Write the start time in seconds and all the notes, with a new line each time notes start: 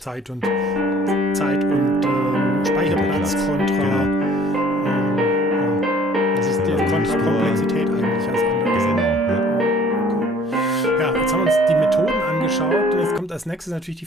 0.43 G2 A#4
0.76 D4
1.08 G3 G4
1.41 D4
1.71 D3
2.04 C5
2.34 G3 D4
2.66 A#4
2.96 G2 G4
3.12 A#4
3.29 D4
3.59 G3 G4
3.91 D4
4.21 D3
4.54 C5
4.86 G3 D4
5.18 A#4
5.51 G2 D4
5.83 C5
6.14 G3 A#4
6.77 D3 G4
7.09 A#3
7.40 G3
8.03 G2 A#4
8.34 A#4
8.65 A#3 C5
8.98 D5
9.28 G2 G4
9.60 A#4
9.90 G#2
10.22 A#2
10.53 C3 C5
10.84 A#4
11.15 C4 C5
11.46 D#5
11.78 G2
12.08 C5
12.40 C4
12.71 G#4
13.03 F3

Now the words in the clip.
Zeit und Zeit und ähm, Speicherplatz kontra genau. ähm, ja, was ist die Kontrakomplexität eigentlich als anderes? Ne? Genau, ne? ja. Mhm, okay. Ja, jetzt haben wir uns die Methoden angeschaut und jetzt kommt als nächstes natürlich die